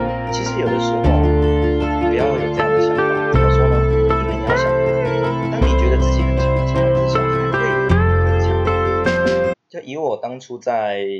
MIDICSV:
0, 0, Header, 1, 6, 480
1, 0, Start_track
1, 0, Tempo, 764331
1, 650, Time_signature, 6, 3, 24, 8
1, 5992, End_track
2, 0, Start_track
2, 0, Title_t, "Electric slide guitar"
2, 0, Program_c, 0, 29
2, 0, Note_on_c, 0, 70, 75
2, 388, Note_off_c, 0, 70, 0
2, 1630, Note_on_c, 0, 69, 65
2, 1869, Note_off_c, 0, 69, 0
2, 1874, Note_on_c, 0, 67, 59
2, 2104, Note_off_c, 0, 67, 0
2, 2107, Note_on_c, 0, 69, 67
2, 2570, Note_off_c, 0, 69, 0
2, 2577, Note_on_c, 0, 69, 64
2, 2641, Note_off_c, 0, 69, 0
2, 2824, Note_on_c, 0, 72, 76
2, 3188, Note_off_c, 0, 72, 0
2, 3188, Note_on_c, 0, 70, 76
2, 3329, Note_off_c, 0, 70, 0
2, 4493, Note_on_c, 0, 69, 68
2, 4732, Note_off_c, 0, 69, 0
2, 4734, Note_on_c, 0, 67, 62
2, 4967, Note_off_c, 0, 67, 0
2, 4970, Note_on_c, 0, 69, 75
2, 5439, Note_off_c, 0, 69, 0
2, 5446, Note_on_c, 0, 69, 71
2, 5669, Note_off_c, 0, 69, 0
2, 5691, Note_on_c, 0, 72, 81
2, 5992, Note_off_c, 0, 72, 0
2, 5992, End_track
3, 0, Start_track
3, 0, Title_t, "Steel-string acoustic guitar"
3, 0, Program_c, 1, 25
3, 0, Note_on_c, 1, 46, 64
3, 0, Note_on_c, 1, 58, 51
3, 0, Note_on_c, 1, 60, 48
3, 0, Note_on_c, 1, 65, 53
3, 169, Note_on_c, 1, 70, 48
3, 412, Note_off_c, 1, 65, 0
3, 415, Note_on_c, 1, 65, 46
3, 648, Note_off_c, 1, 46, 0
3, 653, Note_on_c, 1, 50, 73
3, 654, Note_off_c, 1, 70, 0
3, 656, Note_on_c, 1, 69, 54
3, 698, Note_off_c, 1, 60, 0
3, 700, Note_off_c, 1, 58, 0
3, 772, Note_off_c, 1, 65, 0
3, 775, Note_on_c, 1, 65, 51
3, 890, Note_off_c, 1, 69, 0
3, 893, Note_on_c, 1, 69, 55
3, 1010, Note_off_c, 1, 65, 0
3, 1018, Note_on_c, 1, 65, 49
3, 1130, Note_off_c, 1, 69, 0
3, 1132, Note_on_c, 1, 69, 56
3, 1253, Note_off_c, 1, 65, 0
3, 1261, Note_on_c, 1, 65, 48
3, 1365, Note_off_c, 1, 50, 0
3, 1373, Note_on_c, 1, 50, 64
3, 1376, Note_off_c, 1, 69, 0
3, 1379, Note_on_c, 1, 69, 58
3, 1487, Note_off_c, 1, 65, 0
3, 1494, Note_on_c, 1, 65, 49
3, 1609, Note_off_c, 1, 69, 0
3, 1612, Note_on_c, 1, 69, 58
3, 1727, Note_off_c, 1, 65, 0
3, 1735, Note_on_c, 1, 65, 54
3, 1850, Note_off_c, 1, 69, 0
3, 1853, Note_on_c, 1, 69, 56
3, 1970, Note_off_c, 1, 65, 0
3, 1977, Note_on_c, 1, 65, 47
3, 2094, Note_on_c, 1, 48, 65
3, 2098, Note_off_c, 1, 69, 0
3, 2100, Note_on_c, 1, 69, 58
3, 2142, Note_off_c, 1, 50, 0
3, 2143, Note_off_c, 1, 65, 0
3, 2212, Note_on_c, 1, 64, 49
3, 2330, Note_off_c, 1, 69, 0
3, 2337, Note_on_c, 1, 69, 55
3, 2448, Note_off_c, 1, 64, 0
3, 2450, Note_on_c, 1, 64, 47
3, 2560, Note_off_c, 1, 69, 0
3, 2568, Note_on_c, 1, 69, 57
3, 2687, Note_off_c, 1, 64, 0
3, 2690, Note_on_c, 1, 64, 50
3, 2800, Note_off_c, 1, 48, 0
3, 2802, Note_off_c, 1, 69, 0
3, 2807, Note_on_c, 1, 48, 68
3, 2812, Note_on_c, 1, 69, 53
3, 2928, Note_off_c, 1, 64, 0
3, 2930, Note_on_c, 1, 64, 50
3, 3046, Note_off_c, 1, 69, 0
3, 3053, Note_on_c, 1, 69, 53
3, 3168, Note_off_c, 1, 64, 0
3, 3170, Note_on_c, 1, 64, 53
3, 3284, Note_off_c, 1, 69, 0
3, 3292, Note_on_c, 1, 69, 59
3, 3405, Note_off_c, 1, 64, 0
3, 3407, Note_on_c, 1, 64, 54
3, 3521, Note_off_c, 1, 48, 0
3, 3528, Note_off_c, 1, 69, 0
3, 3529, Note_on_c, 1, 48, 82
3, 3532, Note_on_c, 1, 72, 64
3, 3647, Note_off_c, 1, 64, 0
3, 3650, Note_on_c, 1, 64, 55
3, 3763, Note_off_c, 1, 72, 0
3, 3765, Note_on_c, 1, 72, 59
3, 3880, Note_off_c, 1, 64, 0
3, 3888, Note_on_c, 1, 64, 55
3, 4001, Note_off_c, 1, 72, 0
3, 4003, Note_on_c, 1, 72, 57
3, 4115, Note_off_c, 1, 64, 0
3, 4122, Note_on_c, 1, 64, 56
3, 4237, Note_off_c, 1, 48, 0
3, 4243, Note_on_c, 1, 48, 71
3, 4244, Note_off_c, 1, 72, 0
3, 4247, Note_on_c, 1, 72, 45
3, 4356, Note_off_c, 1, 64, 0
3, 4364, Note_on_c, 1, 64, 49
3, 4478, Note_off_c, 1, 72, 0
3, 4480, Note_on_c, 1, 72, 52
3, 4595, Note_off_c, 1, 64, 0
3, 4602, Note_on_c, 1, 64, 55
3, 4723, Note_off_c, 1, 72, 0
3, 4725, Note_on_c, 1, 72, 59
3, 4830, Note_off_c, 1, 64, 0
3, 4838, Note_on_c, 1, 64, 52
3, 4957, Note_on_c, 1, 53, 82
3, 4959, Note_off_c, 1, 72, 0
3, 4961, Note_on_c, 1, 72, 66
3, 5008, Note_off_c, 1, 64, 0
3, 5010, Note_off_c, 1, 48, 0
3, 5078, Note_on_c, 1, 67, 50
3, 5185, Note_off_c, 1, 72, 0
3, 5193, Note_on_c, 1, 72, 57
3, 5306, Note_off_c, 1, 67, 0
3, 5314, Note_on_c, 1, 67, 51
3, 5425, Note_off_c, 1, 72, 0
3, 5433, Note_on_c, 1, 72, 56
3, 5551, Note_off_c, 1, 67, 0
3, 5559, Note_on_c, 1, 67, 49
3, 5675, Note_off_c, 1, 72, 0
3, 5677, Note_off_c, 1, 53, 0
3, 5679, Note_on_c, 1, 53, 64
3, 5683, Note_on_c, 1, 72, 55
3, 5796, Note_off_c, 1, 67, 0
3, 5803, Note_on_c, 1, 67, 49
3, 5919, Note_off_c, 1, 72, 0
3, 5926, Note_on_c, 1, 72, 52
3, 5992, Note_off_c, 1, 53, 0
3, 5992, Note_off_c, 1, 67, 0
3, 5992, Note_off_c, 1, 72, 0
3, 5992, End_track
4, 0, Start_track
4, 0, Title_t, "Clean electric guitar"
4, 0, Program_c, 2, 27
4, 47, Note_on_c, 2, 70, 55
4, 55, Note_on_c, 2, 65, 43
4, 59, Note_on_c, 2, 60, 46
4, 64, Note_on_c, 2, 58, 43
4, 283, Note_off_c, 2, 70, 0
4, 288, Note_off_c, 2, 65, 0
4, 290, Note_on_c, 2, 70, 49
4, 295, Note_off_c, 2, 60, 0
4, 295, Note_on_c, 2, 65, 46
4, 297, Note_off_c, 2, 58, 0
4, 302, Note_on_c, 2, 60, 42
4, 307, Note_on_c, 2, 58, 36
4, 403, Note_off_c, 2, 58, 0
4, 409, Note_off_c, 2, 60, 0
4, 410, Note_off_c, 2, 70, 0
4, 410, Note_on_c, 2, 58, 42
4, 412, Note_off_c, 2, 65, 0
4, 417, Note_on_c, 2, 60, 45
4, 423, Note_on_c, 2, 65, 51
4, 426, Note_on_c, 2, 70, 55
4, 650, Note_on_c, 2, 50, 71
4, 651, Note_off_c, 2, 58, 0
4, 654, Note_off_c, 2, 60, 0
4, 654, Note_off_c, 2, 65, 0
4, 654, Note_on_c, 2, 57, 76
4, 658, Note_on_c, 2, 62, 74
4, 659, Note_off_c, 2, 70, 0
4, 661, Note_on_c, 2, 65, 74
4, 662, Note_on_c, 2, 69, 64
4, 1133, Note_off_c, 2, 50, 0
4, 1135, Note_off_c, 2, 57, 0
4, 1135, Note_off_c, 2, 62, 0
4, 1137, Note_on_c, 2, 57, 57
4, 1138, Note_off_c, 2, 65, 0
4, 1143, Note_on_c, 2, 62, 59
4, 1148, Note_on_c, 2, 65, 53
4, 1152, Note_off_c, 2, 69, 0
4, 1154, Note_on_c, 2, 69, 63
4, 1370, Note_off_c, 2, 69, 0
4, 1372, Note_off_c, 2, 65, 0
4, 1376, Note_off_c, 2, 57, 0
4, 1376, Note_off_c, 2, 62, 0
4, 1378, Note_on_c, 2, 69, 50
4, 1379, Note_on_c, 2, 65, 49
4, 1383, Note_on_c, 2, 62, 51
4, 1386, Note_on_c, 2, 57, 49
4, 1388, Note_on_c, 2, 50, 45
4, 1851, Note_off_c, 2, 69, 0
4, 1854, Note_on_c, 2, 69, 35
4, 1855, Note_off_c, 2, 65, 0
4, 1860, Note_off_c, 2, 62, 0
4, 1862, Note_off_c, 2, 50, 0
4, 1862, Note_on_c, 2, 65, 39
4, 1871, Note_on_c, 2, 62, 37
4, 2094, Note_off_c, 2, 69, 0
4, 2094, Note_on_c, 2, 48, 59
4, 2096, Note_off_c, 2, 57, 0
4, 2097, Note_on_c, 2, 52, 61
4, 2098, Note_off_c, 2, 65, 0
4, 2099, Note_off_c, 2, 62, 0
4, 2099, Note_on_c, 2, 57, 62
4, 2101, Note_on_c, 2, 60, 72
4, 2102, Note_on_c, 2, 64, 67
4, 2106, Note_on_c, 2, 69, 70
4, 2565, Note_off_c, 2, 57, 0
4, 2572, Note_off_c, 2, 48, 0
4, 2572, Note_on_c, 2, 57, 51
4, 2578, Note_off_c, 2, 60, 0
4, 2578, Note_off_c, 2, 69, 0
4, 2581, Note_on_c, 2, 60, 51
4, 2582, Note_off_c, 2, 64, 0
4, 2585, Note_on_c, 2, 64, 59
4, 2591, Note_on_c, 2, 69, 57
4, 2804, Note_off_c, 2, 69, 0
4, 2806, Note_off_c, 2, 64, 0
4, 2809, Note_off_c, 2, 60, 0
4, 2811, Note_off_c, 2, 57, 0
4, 2811, Note_on_c, 2, 69, 43
4, 2813, Note_on_c, 2, 64, 40
4, 2817, Note_on_c, 2, 60, 44
4, 2818, Note_off_c, 2, 52, 0
4, 2819, Note_on_c, 2, 57, 40
4, 2820, Note_on_c, 2, 52, 40
4, 2822, Note_on_c, 2, 48, 43
4, 3279, Note_off_c, 2, 69, 0
4, 3287, Note_on_c, 2, 69, 47
4, 3291, Note_off_c, 2, 64, 0
4, 3292, Note_off_c, 2, 57, 0
4, 3293, Note_on_c, 2, 64, 38
4, 3294, Note_off_c, 2, 48, 0
4, 3298, Note_off_c, 2, 60, 0
4, 3301, Note_on_c, 2, 60, 35
4, 3303, Note_on_c, 2, 57, 35
4, 3526, Note_off_c, 2, 52, 0
4, 3526, Note_off_c, 2, 60, 0
4, 3526, Note_off_c, 2, 69, 0
4, 3526, Note_on_c, 2, 48, 73
4, 3528, Note_off_c, 2, 57, 0
4, 3528, Note_off_c, 2, 64, 0
4, 3528, Note_on_c, 2, 52, 74
4, 3530, Note_on_c, 2, 55, 73
4, 3534, Note_on_c, 2, 60, 82
4, 3535, Note_on_c, 2, 64, 80
4, 3538, Note_on_c, 2, 72, 78
4, 3996, Note_off_c, 2, 55, 0
4, 3998, Note_on_c, 2, 55, 57
4, 4003, Note_off_c, 2, 60, 0
4, 4004, Note_off_c, 2, 48, 0
4, 4004, Note_off_c, 2, 64, 0
4, 4005, Note_off_c, 2, 52, 0
4, 4006, Note_on_c, 2, 60, 64
4, 4011, Note_on_c, 2, 64, 63
4, 4014, Note_off_c, 2, 72, 0
4, 4016, Note_on_c, 2, 72, 62
4, 4230, Note_off_c, 2, 72, 0
4, 4233, Note_off_c, 2, 64, 0
4, 4236, Note_off_c, 2, 60, 0
4, 4237, Note_on_c, 2, 72, 57
4, 4240, Note_off_c, 2, 55, 0
4, 4241, Note_on_c, 2, 64, 47
4, 4243, Note_on_c, 2, 60, 52
4, 4246, Note_on_c, 2, 55, 48
4, 4247, Note_on_c, 2, 52, 56
4, 4249, Note_on_c, 2, 48, 39
4, 4717, Note_off_c, 2, 72, 0
4, 4719, Note_off_c, 2, 64, 0
4, 4719, Note_on_c, 2, 72, 45
4, 4723, Note_off_c, 2, 52, 0
4, 4725, Note_off_c, 2, 48, 0
4, 4726, Note_on_c, 2, 64, 40
4, 4729, Note_off_c, 2, 60, 0
4, 4731, Note_on_c, 2, 60, 38
4, 4732, Note_off_c, 2, 55, 0
4, 4735, Note_on_c, 2, 55, 32
4, 4955, Note_off_c, 2, 55, 0
4, 4958, Note_off_c, 2, 60, 0
4, 4959, Note_on_c, 2, 53, 64
4, 4960, Note_off_c, 2, 72, 0
4, 4963, Note_on_c, 2, 55, 74
4, 4964, Note_off_c, 2, 64, 0
4, 4965, Note_on_c, 2, 60, 63
4, 4968, Note_on_c, 2, 65, 72
4, 4971, Note_on_c, 2, 72, 70
4, 5434, Note_off_c, 2, 55, 0
4, 5440, Note_off_c, 2, 60, 0
4, 5442, Note_on_c, 2, 55, 58
4, 5448, Note_off_c, 2, 72, 0
4, 5448, Note_on_c, 2, 60, 55
4, 5451, Note_off_c, 2, 65, 0
4, 5453, Note_on_c, 2, 65, 56
4, 5458, Note_on_c, 2, 72, 56
4, 5460, Note_off_c, 2, 53, 0
4, 5679, Note_off_c, 2, 72, 0
4, 5684, Note_off_c, 2, 55, 0
4, 5684, Note_off_c, 2, 65, 0
4, 5686, Note_on_c, 2, 72, 43
4, 5687, Note_off_c, 2, 60, 0
4, 5691, Note_on_c, 2, 65, 38
4, 5695, Note_on_c, 2, 60, 46
4, 5696, Note_on_c, 2, 55, 43
4, 5700, Note_on_c, 2, 53, 31
4, 5992, Note_off_c, 2, 53, 0
4, 5992, Note_off_c, 2, 55, 0
4, 5992, Note_off_c, 2, 60, 0
4, 5992, Note_off_c, 2, 65, 0
4, 5992, Note_off_c, 2, 72, 0
4, 5992, End_track
5, 0, Start_track
5, 0, Title_t, "Fingered electric bass"
5, 0, Program_c, 3, 33
5, 0, Note_on_c, 3, 34, 81
5, 628, Note_off_c, 3, 34, 0
5, 656, Note_on_c, 3, 38, 74
5, 2072, Note_off_c, 3, 38, 0
5, 2096, Note_on_c, 3, 36, 77
5, 3502, Note_off_c, 3, 36, 0
5, 3523, Note_on_c, 3, 36, 75
5, 4935, Note_off_c, 3, 36, 0
5, 4959, Note_on_c, 3, 29, 86
5, 5992, Note_off_c, 3, 29, 0
5, 5992, End_track
6, 0, Start_track
6, 0, Title_t, "Drums"
6, 5693, Note_on_c, 9, 38, 55
6, 5755, Note_off_c, 9, 38, 0
6, 5814, Note_on_c, 9, 38, 46
6, 5876, Note_off_c, 9, 38, 0
6, 5992, End_track
0, 0, End_of_file